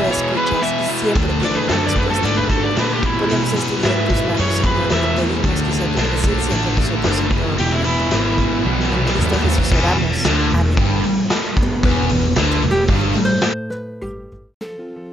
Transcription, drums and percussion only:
1.15 kick, closed hi-hat
1.43 closed hi-hat
1.69 snare, closed hi-hat
1.96 kick, closed hi-hat
2.23 closed hi-hat
2.50 kick, snare, closed hi-hat
2.76 snare, closed hi-hat
3.03 kick, closed hi-hat
3.29 closed hi-hat
3.56 closed hi-hat
3.83 snare, closed hi-hat
4.10 kick, closed hi-hat
4.37 closed hi-hat
4.63 kick, closed hi-hat
4.90 snare, closed hi-hat
5.17 closed hi-hat
5.44 kick, closed hi-hat
5.71 closed hi-hat
5.97 snare, closed hi-hat
6.24 kick, closed hi-hat
6.51 closed hi-hat
6.77 kick, closed hi-hat
7.04 snare, closed hi-hat
7.31 kick, closed hi-hat
7.58 closed hi-hat
7.84 closed hi-hat
8.11 snare, closed hi-hat
8.38 kick, closed hi-hat
8.66 high tom
8.80 snare
8.92 mid tom
9.06 snare
9.19 mid tom
9.32 snare
9.44 floor tom
9.58 kick
9.72 kick, crash
9.98 open hi-hat
10.24 snare, open hi-hat
10.50 open hi-hat
10.77 kick, open hi-hat
11.04 open hi-hat
11.30 snare, open hi-hat
11.57 kick, open hi-hat
11.83 kick, open hi-hat
12.10 open hi-hat
12.36 snare, open hi-hat
12.62 open hi-hat
12.88 kick, open hi-hat
13.15 open hi-hat
13.41 snare, open hi-hat

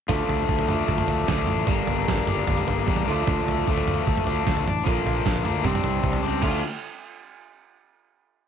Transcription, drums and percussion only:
0.09 kick, floor tom
0.29 floor tom
0.49 kick
0.59 floor tom
0.68 mid tom
0.88 kick, floor tom
0.98 mid tom
1.08 floor tom
1.28 kick, snare
1.38 floor tom
1.47 mid tom
1.67 kick, floor tom
1.87 floor tom
2.08 kick, snare
2.17 floor tom
2.27 mid tom
2.47 kick, floor tom, mid tom
2.57 mid tom
2.68 floor tom
2.88 kick
2.96 floor tom
3.27 kick, floor tom
3.48 floor tom
3.68 kick
3.77 floor tom
3.88 mid tom
4.07 kick, floor tom
4.17 mid tom
4.27 floor tom
4.47 kick, snare
4.57 floor tom
4.67 mid tom
4.87 kick, floor tom
5.07 floor tom
5.26 kick, snare
5.36 floor tom
5.45 mid tom
5.64 kick, floor tom, mid tom
5.75 mid tom
5.84 floor tom
6.04 kick
6.13 floor tom
6.42 kick, crash

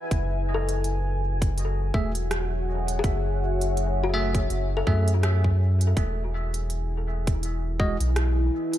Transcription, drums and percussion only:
0.11 kick, closed hi-hat
0.69 closed hi-hat
0.84 closed hi-hat
1.42 kick, closed hi-hat
1.58 closed hi-hat
1.94 kick
2.15 closed hi-hat
2.31 cross-stick, closed hi-hat
2.88 closed hi-hat
3.04 kick, closed hi-hat
3.61 closed hi-hat
3.77 closed hi-hat
4.35 kick, closed hi-hat
4.50 closed hi-hat
4.87 kick
5.08 closed hi-hat
5.23 cross-stick, closed hi-hat
5.44 kick
5.81 closed hi-hat
5.97 kick, closed hi-hat
6.54 closed hi-hat
6.70 closed hi-hat
7.27 kick, closed hi-hat
7.43 closed hi-hat
7.80 kick
8.00 closed hi-hat
8.16 cross-stick, closed hi-hat
8.73 closed hi-hat

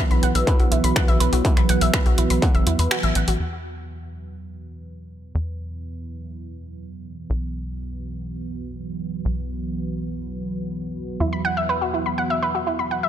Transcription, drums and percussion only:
0.11 closed hi-hat
0.23 closed hi-hat
0.35 closed hi-hat
0.47 kick, closed hi-hat
0.60 closed hi-hat
0.72 closed hi-hat
0.84 closed hi-hat
0.96 finger snap, kick, closed hi-hat
1.08 closed hi-hat
1.20 closed hi-hat
1.33 closed hi-hat
1.45 kick, closed hi-hat
1.57 finger snap, closed hi-hat
1.69 closed hi-hat
1.81 closed hi-hat
1.94 finger snap, kick, closed hi-hat
2.06 closed hi-hat
2.18 closed hi-hat
2.30 closed hi-hat
2.42 kick, closed hi-hat
2.55 closed hi-hat
2.67 closed hi-hat
2.79 closed hi-hat
2.91 finger snap, closed hi-hat
3.03 closed hi-hat
3.15 closed hi-hat
3.28 closed hi-hat

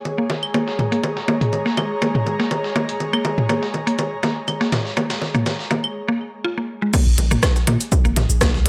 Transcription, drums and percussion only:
0.05 low bongo, shaker
0.30 snare, low bongo, shaker
0.43 claves
0.54 low bongo, shaker
0.68 snare
0.79 mid tom, low bongo, shaker
0.92 closed hi-hat
1.04 low bongo, shaker
1.17 snare
1.28 low bongo, shaker
1.41 closed hi-hat, mid tom
1.53 low bongo, shaker
1.66 snare
1.77 low bongo, claves, shaker
2.02 low bongo, shaker
2.15 mid tom
2.26 low bongo, shaker
2.40 snare
2.51 low bongo, shaker
2.64 snare
2.76 low bongo, shaker
2.89 closed hi-hat
3.00 low bongo, shaker
3.13 claves
3.25 low bongo, shaker
3.38 mid tom
3.49 low bongo, shaker
3.63 snare
3.74 low bongo, shaker
3.87 closed hi-hat
3.99 low bongo, shaker
4.23 snare, low bongo, shaker
4.48 low bongo, claves, shaker
4.61 snare
4.72 snare, mid tom, low bongo, shaker
4.86 snare
4.97 low bongo, shaker
5.10 snare, shaker
5.22 snare, low bongo
5.35 mid tom, shaker
5.46 snare, low bongo, shaker
5.59 snare
5.71 low bongo, shaker
5.84 claves
6.94 kick, crash, low bongo, cabasa, shaker
7.18 closed hi-hat, low bongo, shaker
7.31 mid tom, cabasa
7.43 kick, cross-stick, snare, low bongo, cabasa, claves, shaker
7.56 snare, cabasa
7.67 closed hi-hat, low bongo, shaker
7.80 closed hi-hat, cabasa
7.92 kick, low bongo, cabasa, shaker
8.05 cabasa
8.16 snare, closed hi-hat, mid tom, low bongo, shaker
8.30 cabasa
8.41 kick, cross-stick, snare, low bongo, cabasa, shaker
8.54 snare

